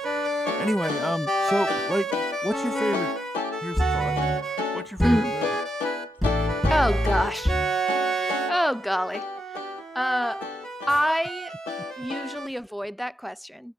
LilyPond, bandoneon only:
\new Staff \with { instrumentName = "Bandoneon" } { \time 3/4 \key d \major \tempo 4 = 145 << { b'8 d''8 cis''8 b'16 b'16 d''4 | d''8 e''8 d''8 cis''8 b'8 d''8 | a'8 b'8 cis''8 b'8 \tuplet 3/2 { a'16 g'16 a'4 } | a'8 b'8 cis''8 cis''8 a'8 r8 |
b'8 cis''8 d''8 d''8 b'8 r8 | a'8 b'8 cis''8 cis''8 a'8. b'16 | cis''2~ cis''8 d''8 | \key g \major b'8 a'8 g'8 fis'8 g'8 e'8 |
fis'8 g'8 a'8 b'8 d''8 e''8 | fis''8 e''8 d''8 c''8 b'8 d''8 | } \\ { d'4. r4. | g'4. r4. | cis'4. r4. | fis'4. r4. |
gis'4. r4. | d'4 g'4. r8 | fis'2~ fis'8 r8 | r2. |
r2. | r2. | } >> }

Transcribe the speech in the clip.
Anyway, um, so like, what's your favorite? Here's a thought. What's your favorite Mm. movie? Oh gosh. Oh golly. Uh I usually avoid that question